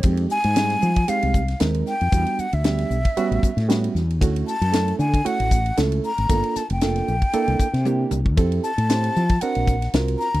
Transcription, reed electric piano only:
0.05 G#3 C4 D#4 G4
0.56 G3 G#3 C4 D#4
1.08 G#3 C4 D#4 G4
1.60 G#3 C4 D#4 A#4
2.12 G3 B3 D4 F#4
2.64 G3 B3 D4 G4
3.17 G3 B3 C#4 F#4
3.69 G3 B3 C#4 F#4
4.21 A3 C#4 E4 F#4
4.72 A3 C#4 E4 A4
5.25 A3 C#4 E4 F#4
5.78 A3 C#4 E4 A4
6.29 A#3 D4 F4 A4
6.82 A#3 D4 F4 A4
7.34 A#3 D4 E4 A4
7.86 A#3 D4 E4 G4
8.37 C4 E4 G4 A4
8.89 C4 E4 G4 C5
9.42 C4 D4 F#4 A#4
9.94 C4 F4 F#4 A#4

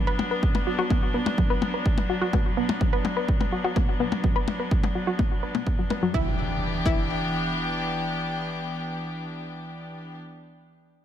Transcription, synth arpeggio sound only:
0.07 B4
0.31 B4
0.67 F#4
0.79 F#4
0.91 B3
1.14 B3
1.38 F#3
1.50 B4
1.74 B4
2.10 F#4
2.21 F#4
2.33 B3
2.57 B3
2.81 F#3
2.93 B4
3.17 B4
3.52 F#4
3.64 F#4
3.76 B3
4.00 B3
4.24 F#3
4.36 B4
4.60 B4
4.95 F#4
5.07 F#4
5.19 B3
5.43 B4
5.55 B3
5.67 B3
5.79 F#3
5.91 B4
6.03 F#3
6.14 E4
6.86 E4

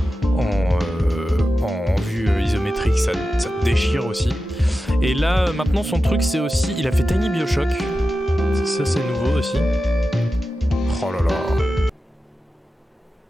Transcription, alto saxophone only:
2.27 F4
2.56 G4
2.85 A4
3.15 F4
3.44 G4
3.73 A4
6.93 F4
7.80 G4
8.38 G4
8.97 C5
9.55 D5
11.31 G4
11.59 A4

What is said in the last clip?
en, vue isométrique, ça, ça déchire aussi. Et là, maintenant, son truc, c'est aussi. Il a fait Tiny Bioshock. Ça, c'est nouveau aussi. Oh là là.